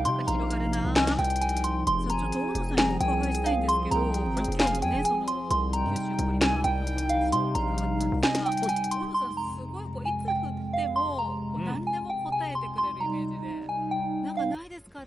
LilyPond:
<<
  \new Staff \with { instrumentName = "Synth bell" } { \time 4/4 \key f \minor \tempo 4 = 132 c'''8 bes''4. aes''8 g''8 aes''8 c'''8 | c'''8 bes''4. aes''8 g''4 f''8 | c'''8 bes''4. aes''8 g''8 aes''8 c'''8 | c'''8 bes''4. aes''8 g''4 f''8 |
c'''8 bes''4. aes''8 g''8 aes''8 c'''8 | c'''8 bes''4. aes''8 g''4 f''8 | c'''8 bes''4. aes''8 g''8 aes''8 c'''8 | c'''8 bes''4. aes''8 g''4 f''8 | }
  \new Staff \with { instrumentName = "Flute" } { \time 4/4 \key f \minor r8 f''4. ees''8 g''4. | r8 aes''4. bes''8 aes''4. | r8 g''4. f''8 aes''8 r4 | r8 g''4. aes''8 g''4. |
r8 f''4. ees''8 g''4. | r1 | r1 | r1 | }
  \new Staff \with { instrumentName = "Analog synth pad" } { \clef bass \time 4/4 \key f \minor <c f ees'>1 | <c' aes'>1~ | <c' aes'>1 | <c g ees'>1~ |
<c g ees'>1 | <f, c aes>1~ | <f, c aes>1 | <g ees'>1 | }
  \new Staff \with { instrumentName = "808-style bass" } { \clef bass \time 4/4 \key f \minor c8 bes,,4~ bes,,16 c,8. c,4. | f,,8. aes,,16 r8 f,,4 c,4.~ | c,8 c,8. aes,,8 f,,8. f,16 f,,16 r4 | c,8. g,16 r8 c,8. des,16 c,4. |
c8 bes,,4~ bes,,16 c,16 r2 | r1 | r1 | r1 | }
  \new DrumStaff \with { instrumentName = "Drums" } \drummode { \time 4/4 hh8 hh8 hh8 hh8 <hc hh sn>16 <hh sn>16 hh32 hh32 hh32 hh32 \tuplet 3/2 { hh16 hh16 hh16 hh16 r16 r16 } | hh8 hh8 hh8 hh8 <hc hh sn>8 hh8 hh16 hh16 hh8 | hh8 hh8 \tuplet 3/2 { hh16 r16 r16 hh16 hh16 hh16 <hc hh sn>16 hh16 hh16 hh16 r16 r16 } hh8 hh8 | hh8 hh8 hh8 hh8 <hc hh sn>8 hh8 hh16 hh16 hh8 |
hh8 hh8 hh8 hh8 <hc hh sn>16 <hh sn>16 hh32 hh32 hh32 hh32 \tuplet 3/2 { hh16 hh16 hh16 hh16 r16 r16 } | r4 r4 r4 r4 | r4 r4 r4 r4 | r4 r4 r4 r4 | }
>>